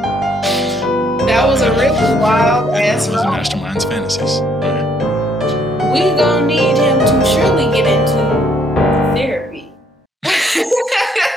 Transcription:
X:1
M:3/4
L:1/16
Q:1/4=145
K:Gm
V:1 name="Grand piano"
g2 f2 d4 =B4 | c2 e2 d2 e2 f3 e | e4 d4 z4 | B4 c4 d4 |
c4 d4 ^f2 d2 | B4 c2 d2 e2 c2 | B3 c d3 B A4 | [G,,,D,,G,B,DGB]2 z8 z2 |]
V:2 name="Grand piano" clef=bass
[G,,,G,,]4 [F,=B,G]4 [F,B,G]4 | [C,,,C,,]4 [E,B,G]4 [C,,,C,,E,A,A]4 | [D,A,^F]4 A,,4 D,,4 | [G,,,G,,]4 [D,B,G]4 [D,B,G]4 |
[A,,,A,,]4 [D,A,^F]4 [D,A,F]4 | [B,,,B,,]4 [D,G,G]4 [C,,,C,,E,A,G]4 | [D,,,D,,]4 [D,B,G]4 [D,,,D,,D,C^F]4 | z12 |]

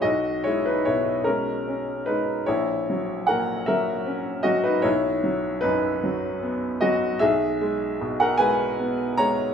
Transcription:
X:1
M:6/8
L:1/16
Q:3/8=51
K:B
V:1 name="Upright piano"
[Fd]2 [Ec] [DB] [Ec]2 [CA]4 [DB]2 | [Ec]4 [Af]2 [Ae]4 [Fd] [DB] | [Ec]4 [DB]2 z4 [Fd]2 | [Ge]4- [Ge] [Af] [Bg]4 [ca]2 |]
V:2 name="Upright piano" clef=bass
B,,,2 G,2 B,,2 G,2 C2 G,2 | A,,,2 F,2 A,,2 F,2 C2 F,2 | B,,,2 F,2 F,,2 F,2 B,2 F,2 | B,,,2 G,2 B,,2 G,2 B,2 G,2 |]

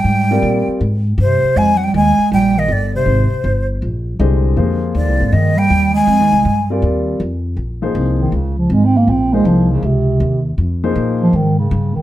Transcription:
X:1
M:4/4
L:1/16
Q:"Swing" 1/4=160
K:Fdor
V:1 name="Flute"
g6 z6 c4 | a3/2 _g/2 =g2 a4 g2 e2 d2 c2- | c6 z8 z2 | z4 d4 e2 g4 a2- |
a6 z8 z2 | [K:Bbdor] z16 | z16 | z16 |]
V:2 name="Grand piano"
z2 [G,CFBd]6 z8 | z16 | z12 [D,A,Gce]4 | [F,B,FAc]8- [F,B,FAc]2 z6 |
z6 [G,CFBd]6 z4 | [K:Bbdor] z2 [F,B,EAc]6 z8 | z2 [F,B,EAc]6 z8 | z2 [F,B,EAc]6 z8 |]
V:3 name="Bass clarinet" clef=bass
G,6 z6 C,4 | A,3/2 _G,/2 =G,2 A,4 G,2 E,2 D,2 C,2- | C,6 z8 z2 | z4 D,4 E,2 G,4 A,2- |
A,6 z8 z2 | [K:Bbdor] z6 E,2 D,2 F,2 (3A,2 C2 B,2 | C2 A,2 F,2 D,2 C,6 z2 | z6 F,2 E,2 D,4 E,2 |]
V:4 name="Upright bass" clef=bass
A,,4 B,,2 z2 A,,4 G,,2 z2 | F,,4 E,,2 z2 B,,,4 G,,,4 | A,,,2 z2 G,,,4 B,,,4 C,,4 | F,,4 (3E,,2 C,,2 A,,,2 G,,4 E,,4 |
(3F,,2 E,,2 C,,2 G,,4 E,,4 F,,4 | [K:Bbdor] B,,,4 C,,4 D,,4 A,,,4 | B,,,4 C,,4 D,,4 E,,4 | F,,4 B,,4 A,,4 G,,2 z2 |]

